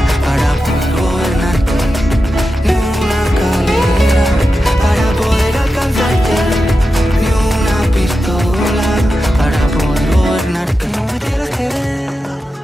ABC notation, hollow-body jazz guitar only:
X:1
M:4/4
L:1/16
Q:"Swing 16ths" 1/4=91
K:Alyd
V:1 name="Hollow-body jazz guitar"
z4 [A,CEGB]3 [A,CEGB]3 [A,CEGB]4 [A,CEGe] z | z4 [F,CDEB]3 [F,CDEB]3 [F,CDEB]4 [A,B,EFd] z | z4 [A,B,EFB]3 [A,B,EFB]3 [A,B,EFB] [A,B,EFB] z2 [A,CEGB]2- | [A,CEGB]4 [A,CEGB]3 [A,CEGB]3 [A,CEGB]4 [A,CEGe] z |]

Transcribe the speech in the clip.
para poder gobernarte. Ni una escalera para poder alcanzarte. Ni una pistola para poder gobernarte.